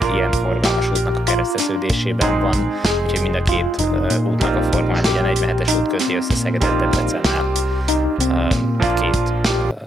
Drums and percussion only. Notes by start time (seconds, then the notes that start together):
0.02 kick, closed hi-hat
0.33 kick, closed hi-hat
0.64 snare, closed hi-hat
0.95 closed hi-hat
1.27 closed hi-hat
1.58 snare, closed hi-hat
1.90 kick, closed hi-hat
2.21 kick, closed hi-hat
2.53 kick, closed hi-hat
2.85 snare, closed hi-hat
3.16 closed hi-hat
3.47 kick, closed hi-hat
3.79 closed hi-hat
4.10 closed hi-hat
4.41 kick, closed hi-hat
4.73 kick, closed hi-hat
5.04 snare, closed hi-hat
5.36 closed hi-hat
5.68 closed hi-hat
5.99 snare, closed hi-hat
6.30 kick, snare, closed hi-hat
6.62 kick, closed hi-hat
6.93 kick, snare, closed hi-hat
7.25 snare, closed hi-hat
7.56 closed hi-hat
7.88 closed hi-hat
8.20 closed hi-hat
8.51 kick, snare, closed hi-hat
8.82 kick, closed hi-hat
9.14 kick, closed hi-hat
9.45 snare, closed hi-hat